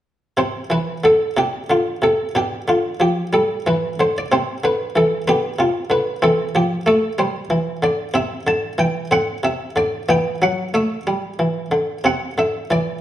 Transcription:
0.37 C3 C4 C5
0.70 E3 B4
1.04 D3 A4
1.37 C3 D4 G4
1.70 D3 F4
2.02 C3 A4
2.35 B2 D4 G4
2.68 D3 F4
3.00 F3 G4
3.33 G3 A4
3.67 E3 B4
4.00 D3 C5
4.18 D5
4.32 C3 C4 C5
4.64 D3 B4
4.96 E3 A4
5.28 D3 B3 G4
5.59 C3 F4
5.90 D3 B4
6.22 E3 C4 A4
6.55 F3 G4
6.86 A3 A4
7.18 G3 C5
7.50 E3
7.83 D3 D5
8.14 C3 C4 E5
8.47 D3 A5
8.78 E3 G5
9.11 D3 C4 F#5
9.43 C3 E5
9.76 D3 D5
10.09 E3 B3 G5
10.42 F#3 F#5
10.74 A3 E5
11.07 G3
11.39 E3
11.71 D3
12.04 C3 C4 F#5
12.38 D3 E5
12.71 E3 D5

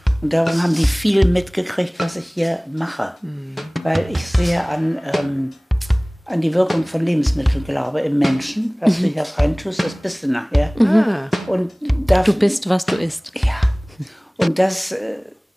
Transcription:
0.07 kick, closed hi-hat
0.45 cross-stick, closed hi-hat
0.83 kick, closed hi-hat
1.21 kick, closed hi-hat
1.61 closed hi-hat
1.99 cross-stick, closed hi-hat
2.37 closed hi-hat
2.77 closed hi-hat
3.16 closed hi-hat
3.57 snare
3.76 high tom
3.95 mid tom
4.15 floor tom
4.34 kick, crash
4.74 closed hi-hat
5.12 snare, closed hi-hat
5.51 closed hi-hat
5.71 kick
5.90 kick, closed hi-hat
6.30 closed hi-hat
6.68 snare, closed hi-hat
7.07 closed hi-hat
7.26 kick
7.45 kick, closed hi-hat
7.85 closed hi-hat
8.23 snare, closed hi-hat
8.61 closed hi-hat
9.01 closed hi-hat
9.39 kick, closed hi-hat
9.78 snare, closed hi-hat
10.16 closed hi-hat
10.54 kick, closed hi-hat
10.93 closed hi-hat
11.31 snare, closed hi-hat
11.69 closed hi-hat
11.89 kick
12.09 kick, closed hi-hat
12.48 closed hi-hat
12.87 snare, closed hi-hat
13.24 closed hi-hat
13.43 kick
13.63 kick, closed hi-hat
14.01 closed hi-hat
14.40 snare, closed hi-hat

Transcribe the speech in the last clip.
Und darum haben die viel mitgekriegt, was ich hier mache. Weil ich sehr an, ähm, an die Wirkung von Lebensmitteln glaube im Menschen. Was du hier reintust, das bist du nachher. Ah. Und Du bist, was du isst. ja. Und das, äh,